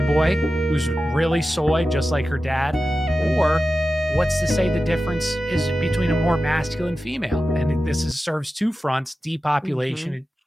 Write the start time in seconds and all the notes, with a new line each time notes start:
Already playing: C#2 D#3 A#3 D#4 F#4 A#4 D#5
0.26 D#2
0.42 A#3 D#4 F#4 A#4
0.97 G#5
1.31 F#5
1.66 D#2 D#3 B3 D#4 F#4 D#5
1.84 B3 D#4 F#4 D#5
2.73 C#2 B3 D#4 F#4 D#5 F#5
3.08 D#2 D#5
4.15 F#1
4.48 G#1 G#2 B3 D#4 G#4 B4 D#5
4.65 B3 D#4 G#4 D#5
4.86 B4
5.54 F#1 B3 D#4 G#4 D#5
5.90 G#1
6.07 B3 D#4 G#4 D#5
7.31 D#2 D#3 A#3 D#4 F#4 D#5
7.48 A#3 D#4 F#4 D#5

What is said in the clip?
boy who's really soy, just like her dad, mm-hmm. What's to say the difference is between a more masculine female? And this is, serves two fronts: depopulation,